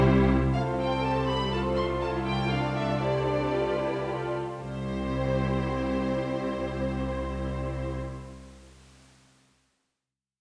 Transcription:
0.00 0.29 C2 loud
0.00 0.29 C3 medium
0.00 0.31 G3 medium
0.00 0.30 E4 medium
0.00 0.26 G4 medium
0.00 0.28 C5 loud
0.53 4.33 C2 soft
0.53 4.34 C2 soft
0.53 1.47 C4 soft
0.53 0.99 F4 soft
0.53 1.00 A4 soft
0.53 1.00 C5 soft
0.53 0.62 F5 medium
0.79 1.02 G5 medium
1.02 1.52 G4 soft
1.02 1.51 A4 soft
1.02 1.51 C5 soft
1.02 1.27 A5 medium
1.26 1.50 B5 medium
1.52 3.01 F4 soft
1.52 2.00 A4 soft
1.52 2.00 C5 soft
1.52 1.60 A5 medium
1.76 1.84 C6 medium
2.01 2.49 E4 soft
2.01 2.49 A4 soft
2.01 2.09 A5 medium
2.26 2.50 G5 medium
2.51 3.00 D4 soft
2.51 4.02 A4 soft
2.51 3.00 D5 soft
2.51 2.75 F5 medium
2.76 3.00 E5 medium
3.00 3.26 E4 soft
3.00 4.05 G4 soft
3.00 3.52 C5 soft
3.00 4.30 D5 medium
3.26 3.52 D4 soft
3.52 3.78 F4 soft
3.52 4.05 B4 soft
3.78 4.05 E4 soft
4.05 4.38 F4 soft
4.05 4.38 G4 soft
4.05 4.38 A4 soft
4.60 7.93 C2 soft
4.60 7.94 C4 soft
4.60 7.94 E4 soft
4.60 7.94 G4 soft
4.60 7.93 C5 soft

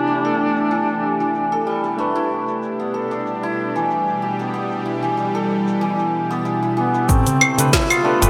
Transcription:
0.00 1.95 C3 medium
0.00 0.70 E3 medium
0.00 1.32 A3 medium
0.00 1.94 A3 medium
0.00 1.95 A3 medium
0.00 2.79 B3 medium
0.00 1.63 D4 medium
0.00 1.74 D4 medium
0.00 1.95 D4 medium
0.00 7.05 D4 medium
0.00 2.15 E4 medium
0.00 1.95 G4 medium
0.00 1.96 G4 medium
0.00 2.25 G4 medium
0.00 0.24 A4 medium
0.00 1.96 B4 medium
0.07 1.65 G3 medium
0.07 shaker soft
0.25 1.52 A4 medium
0.25 shaker soft
0.57 shaker medium
0.71 1.19 E3 medium
0.71 shaker soft
0.89 shaker soft
1.20 2.04 E3 medium
1.20 shaker medium
1.35 shaker medium
1.52 2.94 A4 medium
1.52 shaker soft
1.67 1.83 G3 medium
1.84 2.04 G3 medium
1.84 shaker medium
1.97 7.06 B2 medium
1.97 7.06 G3 medium
1.97 7.05 A3 medium
1.97 6.42 A3 medium
1.97 7.05 D4 medium
1.97 7.06 G4 medium
1.97 7.07 B4 medium
1.97 shaker soft
2.15 3.43 E4 medium
2.15 shaker soft
2.48 shaker medium
2.62 shaker soft
2.80 4.39 B3 medium
2.80 shaker soft
2.94 5.34 A4 medium
3.11 6.84 D4 medium
3.11 shaker medium
3.27 shaker soft
3.43 4.85 E4 medium
3.43 shaker soft
3.76 5.01 E3 medium
3.76 shaker medium
3.91 shaker soft
4.08 shaker soft
4.22 7.36 G4 medium
4.39 4.53 B3 medium
4.39 shaker medium
4.54 6.30 B3 medium
4.54 shaker soft
4.71 shaker soft
4.86 6.45 E4 medium
5.02 5.80 E3 medium
5.02 shaker medium
5.17 7.14 G3 medium
5.17 shaker soft
5.35 8.04 A4 medium
5.35 shaker soft
5.67 shaker medium
5.81 6.76 E3 medium
5.81 shaker soft
5.99 shaker soft
6.31 7.47 B3 loud
6.31 shaker medium
6.45 6.62 E4 medium
6.45 shaker medium
6.63 6.94 E4 medium
6.63 shaker soft
6.77 7.14 E3 medium
6.77 7.11 B3 medium
6.94 8.29 E4 medium
6.94 shaker medium
7.09 7.23 A1 medium
7.09 8.29 C3 medium
7.09 8.29 A3 loud
7.09 8.29 A3 medium
7.09 7.72 C4 loud
7.09 8.29 G4 loud
7.09 8.29 E5 medium
7.09 kick loud
7.09 shaker medium
7.26 closed hi-hat soft
7.26 darbuka dum medium
7.26 shaker soft
7.41 7.96 C4 medium
7.41 darbuka ka medium
7.41 darbuka tek medium
7.41 claves medium
7.58 7.73 A3 medium
7.58 7.73 D4 medium
7.58 7.74 G4 medium
7.58 7.74 B4 loud
7.58 closed hi-hat medium
7.58 darbuka dum medium
7.58 shaker medium
7.73 7.92 E4 loud
7.73 kick loud
7.73 snare loud
7.73 shaker medium
7.90 8.29 B3 loud
7.90 8.29 F4 loud
7.90 closed hi-hat soft
7.90 darbuka ka soft
7.90 claves medium
7.90 shaker soft
8.04 8.17 A3 loud
8.04 8.18 D4 medium
8.04 8.18 G4 medium
8.04 8.29 A4 loud
8.04 8.18 B4 loud
8.20 8.29 G1 loud
8.20 8.29 E3 medium
8.20 8.29 A3 medium
8.20 8.29 D4 medium
8.20 8.29 G4 medium
8.20 8.29 B4 loud
8.20 closed hi-hat medium
8.20 shaker medium

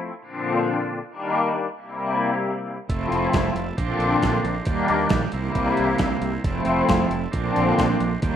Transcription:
0.00 0.21 F3 medium
0.00 0.22 A3 medium
0.00 0.23 C4 medium
0.00 0.23 E4 medium
0.21 1.10 A#2 medium
0.21 1.10 D3 medium
0.21 1.11 F3 medium
0.21 1.12 C4 medium
0.21 1.12 D4 medium
1.10 1.76 D#3 medium
1.10 1.76 G3 medium
1.10 1.77 A#3 medium
1.10 1.79 D4 medium
1.76 2.87 C3 medium
1.76 2.89 G3 medium
1.76 2.89 A#3 medium
1.76 2.89 E4 medium
2.87 3.05 F1 medium
2.87 3.77 F2 medium
2.87 3.76 C3 medium
2.87 3.77 F3 medium
2.87 3.78 A3 medium
2.87 3.78 C4 medium
2.87 3.78 E4 medium
2.87 3.77 E5 soft
2.87 3.77 A5 medium
2.87 kick loud
2.87 closed hi-hat medium
3.11 3.26 F1 medium
3.11 closed hi-hat medium
3.33 3.49 F1 medium
3.33 kick loud
3.33 snare loud
3.33 closed hi-hat medium
3.55 3.71 F1 medium
3.55 closed hi-hat medium
3.77 3.93 A#1 medium
3.77 4.66 A#2 medium
3.77 4.65 D3 medium
3.77 4.66 F3 medium
3.77 4.67 A#3 medium
3.77 4.67 C4 medium
3.77 4.65 D4 medium
3.77 4.67 D4 medium
3.77 4.67 F4 medium
3.77 4.65 C5 medium
3.77 4.65 A#5 medium
3.77 kick medium
3.77 closed hi-hat medium
3.99 4.15 A#1 medium
3.99 closed hi-hat medium
4.23 4.38 A#1 medium
4.23 kick loud
4.23 snare medium
4.23 closed hi-hat medium
4.44 4.60 A#1 medium
4.44 closed hi-hat soft
4.65 4.82 D#2 medium
4.65 5.31 D#3 medium
4.65 5.31 G3 medium
4.65 5.32 A#3 medium
4.65 5.34 D4 medium
4.65 5.32 D5 medium
4.65 5.32 G5 medium
4.65 kick loud
4.65 closed hi-hat medium
4.88 5.05 D#2 medium
4.88 closed hi-hat medium
5.09 5.26 A#1 medium
5.09 kick loud
5.09 snare loud
5.09 closed hi-hat medium
5.31 5.49 C2 medium
5.31 6.43 C3 medium
5.31 6.44 G3 medium
5.31 6.44 A#3 medium
5.31 6.43 E4 medium
5.31 6.45 E4 medium
5.31 6.43 C5 medium
5.31 6.43 A#5 medium
5.31 closed hi-hat medium
5.55 5.71 C2 medium
5.55 kick loud
5.55 closed hi-hat medium
5.77 5.94 C2 medium
5.77 closed hi-hat soft
5.98 6.15 C2 medium
5.98 kick medium
5.98 snare medium
5.98 closed hi-hat medium
6.21 6.37 C2 medium
6.21 closed hi-hat medium
6.43 6.60 F1 medium
6.43 7.33 F2 medium
6.43 7.32 C3 medium
6.43 7.33 F3 medium
6.43 7.33 A3 medium
6.43 7.34 C4 medium
6.43 7.33 E5 medium
6.43 7.32 A5 medium
6.43 kick loud
6.43 closed hi-hat medium
6.48 7.35 E4 medium
6.65 6.81 F1 medium
6.65 closed hi-hat medium
6.89 7.04 F1 medium
6.89 kick loud
6.89 snare loud
6.89 closed hi-hat medium
7.10 7.26 F1 medium
7.10 closed hi-hat medium
7.31 7.49 A#1 medium
7.31 8.22 A#2 medium
7.31 8.21 D3 medium
7.31 8.22 F3 medium
7.31 8.23 A#3 medium
7.31 8.23 C4 medium
7.31 8.20 D4 medium
7.31 8.20 C5 medium
7.31 8.20 A#5 medium
7.31 kick loud
7.31 closed hi-hat medium
7.36 8.23 D4 medium
7.56 7.72 A#1 medium
7.56 closed hi-hat medium
7.78 7.94 A#1 medium
7.78 kick medium
7.78 snare loud
7.78 closed hi-hat medium
8.00 8.16 A#1 medium
8.00 closed hi-hat medium
8.21 8.36 D#2 medium
8.21 8.36 D#3 medium
8.21 8.36 G3 medium
8.21 8.36 A#3 medium
8.21 8.36 D4 medium
8.21 8.36 D5 medium
8.21 8.36 G5 medium
8.21 kick loud
8.21 closed hi-hat medium

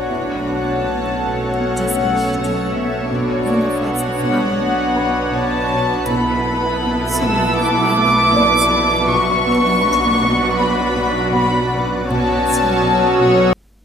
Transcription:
0.00 0.80 D4 soft
0.00 3.05 F#4 soft
0.00 3.08 C#5 soft
0.00 3.06 F#5 soft
0.00 0.43 A5 soft
0.09 6.05 B1 soft
0.09 6.06 B1 medium
0.09 6.06 B2 soft
0.09 0.32 B2 soft
0.09 3.05 A3 soft
0.09 2.31 E4 soft
0.09 3.10 A4 medium
0.09 3.10 C#5 medium
0.09 2.30 E5 soft
0.48 0.70 B3 soft
0.48 1.56 A5 medium
0.85 1.08 B2 soft
0.85 3.10 C#4 soft
1.23 1.45 B2 medium
1.61 1.83 B3 soft
1.61 2.72 F#5 medium
1.97 2.20 B2 soft
1.97 4.18 F#5 soft
2.35 2.57 B2 medium
2.73 2.95 B2 soft
2.73 3.10 E5 medium
3.08 3.33 B2 medium
3.08 6.06 B3 medium
3.08 6.09 D4 medium
3.08 6.06 D4 soft
3.08 6.05 F#4 medium
3.08 9.09 B4 medium
3.08 6.05 C#5 medium
3.08 3.84 D5 medium
3.08 6.04 F#5 medium
3.48 3.70 B3 soft
3.85 4.07 B2 soft
3.85 5.34 F#5 medium
4.22 4.44 B2 medium
4.59 4.82 B3 soft
4.96 5.19 B2 soft
4.96 7.17 B4 soft
4.96 7.18 B5 soft
5.34 5.56 B2 medium
5.34 6.09 A5 medium
5.72 5.94 B2 soft
6.08 12.05 B1 medium
6.08 12.05 B2 medium
6.08 6.32 B2 medium
6.08 9.05 B3 medium
6.08 9.05 E4 medium
6.08 9.05 A4 medium
6.08 12.06 B4 medium
6.08 9.09 E5 medium
6.08 9.09 A5 medium
6.08 7.22 B5 medium
6.46 6.69 B3 medium
6.84 7.07 B2 medium
7.21 7.44 B2 medium
7.21 7.59 E6 medium
7.58 7.82 B3 medium
7.58 9.06 D6 loud
7.96 8.19 B2 medium
8.34 8.56 B2 medium
8.34 10.55 D5 medium
8.72 8.94 B2 medium
9.09 9.31 B2 medium
9.09 12.06 F#3 medium
9.09 12.06 D4 medium
9.09 12.06 F#4 medium
9.09 12.06 B4 medium
9.09 12.10 D5 medium
9.09 13.53 F#5 medium
9.09 10.56 C#6 loud
9.47 9.70 B3 medium
9.85 10.07 B2 medium
10.22 10.45 B2 medium
10.60 10.82 B3 medium
10.60 11.33 B5 medium
10.97 11.19 B2 soft
11.34 11.56 B2 medium
11.34 11.71 B5 medium
11.72 11.94 B2 medium
12.09 13.53 B1 medium
12.09 13.53 B2 medium
12.09 12.32 B2 medium
12.09 13.53 F#3 medium
12.09 13.53 C#4 medium
12.09 13.53 F#4 medium
12.09 13.53 A4 medium
12.09 13.53 C#5 medium
12.09 13.18 A5 medium
12.09 13.53 C#6 soft
12.09 13.53 D#6 soft
12.09 13.53 E6 soft
12.47 12.69 B3 soft
12.84 13.06 B2 soft
13.21 13.44 B2 medium
13.21 13.53 F#5 medium

